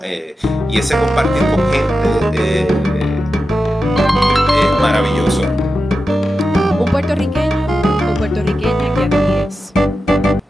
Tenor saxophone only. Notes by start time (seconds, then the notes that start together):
0.93 A#3
1.25 C4
1.41 D#4
1.57 C4
1.89 A#3
2.21 G#3
2.38 F#3
3.50 A3
3.82 B3
3.98 D4
4.15 B3
4.47 D4
4.79 C4
4.95 B3
6.08 D4
6.40 D#4
6.55 G4
6.71 D4
7.35 D#4
7.68 F4
7.84 G#4
8.00 F4
8.64 B3
8.96 C4
9.12 D4
9.76 D4
10.08 D4
10.24 D4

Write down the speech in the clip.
Eh, y ese compartir con gente eh, es maravilloso. ¿Un puertorriqueño o puertorriqueña que admires?